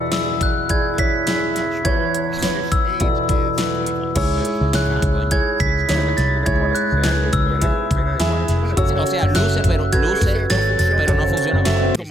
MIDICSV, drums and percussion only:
0, 0, Header, 1, 2, 480
1, 0, Start_track
1, 0, Tempo, 576923
1, 1539, Time_signature, 4, 2, 24, 8
1, 9947, End_track
2, 0, Start_track
2, 0, Title_t, "Drums"
2, 97, Note_on_c, 9, 38, 97
2, 97, Note_on_c, 9, 42, 74
2, 180, Note_off_c, 9, 38, 0
2, 180, Note_off_c, 9, 42, 0
2, 340, Note_on_c, 9, 36, 67
2, 341, Note_on_c, 9, 42, 65
2, 423, Note_off_c, 9, 36, 0
2, 424, Note_off_c, 9, 42, 0
2, 577, Note_on_c, 9, 42, 79
2, 580, Note_on_c, 9, 36, 72
2, 660, Note_off_c, 9, 42, 0
2, 663, Note_off_c, 9, 36, 0
2, 817, Note_on_c, 9, 42, 64
2, 818, Note_on_c, 9, 36, 74
2, 901, Note_off_c, 9, 36, 0
2, 901, Note_off_c, 9, 42, 0
2, 1055, Note_on_c, 9, 42, 80
2, 1058, Note_on_c, 9, 38, 91
2, 1138, Note_off_c, 9, 42, 0
2, 1141, Note_off_c, 9, 38, 0
2, 1297, Note_on_c, 9, 38, 28
2, 1297, Note_on_c, 9, 42, 56
2, 1380, Note_off_c, 9, 38, 0
2, 1380, Note_off_c, 9, 42, 0
2, 1538, Note_on_c, 9, 42, 81
2, 1540, Note_on_c, 9, 36, 95
2, 1621, Note_off_c, 9, 42, 0
2, 1623, Note_off_c, 9, 36, 0
2, 1784, Note_on_c, 9, 42, 58
2, 1868, Note_off_c, 9, 42, 0
2, 2017, Note_on_c, 9, 42, 79
2, 2018, Note_on_c, 9, 38, 92
2, 2101, Note_off_c, 9, 38, 0
2, 2101, Note_off_c, 9, 42, 0
2, 2260, Note_on_c, 9, 36, 67
2, 2260, Note_on_c, 9, 42, 64
2, 2343, Note_off_c, 9, 42, 0
2, 2344, Note_off_c, 9, 36, 0
2, 2496, Note_on_c, 9, 42, 80
2, 2500, Note_on_c, 9, 36, 74
2, 2579, Note_off_c, 9, 42, 0
2, 2583, Note_off_c, 9, 36, 0
2, 2737, Note_on_c, 9, 42, 56
2, 2738, Note_on_c, 9, 36, 74
2, 2820, Note_off_c, 9, 42, 0
2, 2821, Note_off_c, 9, 36, 0
2, 2977, Note_on_c, 9, 42, 77
2, 2980, Note_on_c, 9, 38, 86
2, 3060, Note_off_c, 9, 42, 0
2, 3063, Note_off_c, 9, 38, 0
2, 3215, Note_on_c, 9, 42, 53
2, 3298, Note_off_c, 9, 42, 0
2, 3457, Note_on_c, 9, 42, 79
2, 3458, Note_on_c, 9, 49, 76
2, 3459, Note_on_c, 9, 36, 97
2, 3541, Note_off_c, 9, 42, 0
2, 3541, Note_off_c, 9, 49, 0
2, 3543, Note_off_c, 9, 36, 0
2, 3701, Note_on_c, 9, 42, 56
2, 3784, Note_off_c, 9, 42, 0
2, 3938, Note_on_c, 9, 38, 96
2, 3938, Note_on_c, 9, 42, 82
2, 4021, Note_off_c, 9, 38, 0
2, 4021, Note_off_c, 9, 42, 0
2, 4180, Note_on_c, 9, 36, 69
2, 4180, Note_on_c, 9, 42, 64
2, 4263, Note_off_c, 9, 36, 0
2, 4263, Note_off_c, 9, 42, 0
2, 4418, Note_on_c, 9, 42, 92
2, 4421, Note_on_c, 9, 36, 70
2, 4501, Note_off_c, 9, 42, 0
2, 4504, Note_off_c, 9, 36, 0
2, 4660, Note_on_c, 9, 36, 76
2, 4661, Note_on_c, 9, 42, 63
2, 4743, Note_off_c, 9, 36, 0
2, 4745, Note_off_c, 9, 42, 0
2, 4898, Note_on_c, 9, 42, 82
2, 4901, Note_on_c, 9, 38, 90
2, 4981, Note_off_c, 9, 42, 0
2, 4984, Note_off_c, 9, 38, 0
2, 5139, Note_on_c, 9, 38, 29
2, 5140, Note_on_c, 9, 42, 57
2, 5222, Note_off_c, 9, 38, 0
2, 5223, Note_off_c, 9, 42, 0
2, 5378, Note_on_c, 9, 42, 78
2, 5379, Note_on_c, 9, 36, 104
2, 5461, Note_off_c, 9, 42, 0
2, 5462, Note_off_c, 9, 36, 0
2, 5620, Note_on_c, 9, 42, 65
2, 5703, Note_off_c, 9, 42, 0
2, 5854, Note_on_c, 9, 38, 108
2, 5854, Note_on_c, 9, 42, 80
2, 5937, Note_off_c, 9, 38, 0
2, 5937, Note_off_c, 9, 42, 0
2, 6096, Note_on_c, 9, 42, 70
2, 6099, Note_on_c, 9, 36, 78
2, 6179, Note_off_c, 9, 42, 0
2, 6182, Note_off_c, 9, 36, 0
2, 6336, Note_on_c, 9, 42, 92
2, 6339, Note_on_c, 9, 36, 73
2, 6419, Note_off_c, 9, 42, 0
2, 6423, Note_off_c, 9, 36, 0
2, 6579, Note_on_c, 9, 36, 78
2, 6581, Note_on_c, 9, 42, 63
2, 6662, Note_off_c, 9, 36, 0
2, 6664, Note_off_c, 9, 42, 0
2, 6819, Note_on_c, 9, 42, 89
2, 6822, Note_on_c, 9, 38, 96
2, 6902, Note_off_c, 9, 42, 0
2, 6905, Note_off_c, 9, 38, 0
2, 7058, Note_on_c, 9, 38, 31
2, 7058, Note_on_c, 9, 42, 60
2, 7141, Note_off_c, 9, 38, 0
2, 7141, Note_off_c, 9, 42, 0
2, 7299, Note_on_c, 9, 36, 105
2, 7299, Note_on_c, 9, 42, 85
2, 7382, Note_off_c, 9, 36, 0
2, 7382, Note_off_c, 9, 42, 0
2, 7543, Note_on_c, 9, 42, 62
2, 7626, Note_off_c, 9, 42, 0
2, 7778, Note_on_c, 9, 38, 100
2, 7778, Note_on_c, 9, 42, 81
2, 7861, Note_off_c, 9, 38, 0
2, 7861, Note_off_c, 9, 42, 0
2, 8020, Note_on_c, 9, 36, 71
2, 8021, Note_on_c, 9, 42, 69
2, 8104, Note_off_c, 9, 36, 0
2, 8104, Note_off_c, 9, 42, 0
2, 8258, Note_on_c, 9, 42, 92
2, 8260, Note_on_c, 9, 36, 78
2, 8341, Note_off_c, 9, 42, 0
2, 8343, Note_off_c, 9, 36, 0
2, 8498, Note_on_c, 9, 36, 76
2, 8500, Note_on_c, 9, 42, 66
2, 8581, Note_off_c, 9, 36, 0
2, 8583, Note_off_c, 9, 42, 0
2, 8735, Note_on_c, 9, 42, 82
2, 8737, Note_on_c, 9, 38, 95
2, 8818, Note_off_c, 9, 42, 0
2, 8821, Note_off_c, 9, 38, 0
2, 8977, Note_on_c, 9, 38, 31
2, 8977, Note_on_c, 9, 42, 61
2, 9060, Note_off_c, 9, 38, 0
2, 9061, Note_off_c, 9, 42, 0
2, 9218, Note_on_c, 9, 42, 85
2, 9219, Note_on_c, 9, 36, 108
2, 9302, Note_off_c, 9, 36, 0
2, 9302, Note_off_c, 9, 42, 0
2, 9461, Note_on_c, 9, 42, 65
2, 9545, Note_off_c, 9, 42, 0
2, 9696, Note_on_c, 9, 38, 110
2, 9696, Note_on_c, 9, 42, 83
2, 9779, Note_off_c, 9, 38, 0
2, 9779, Note_off_c, 9, 42, 0
2, 9947, End_track
0, 0, End_of_file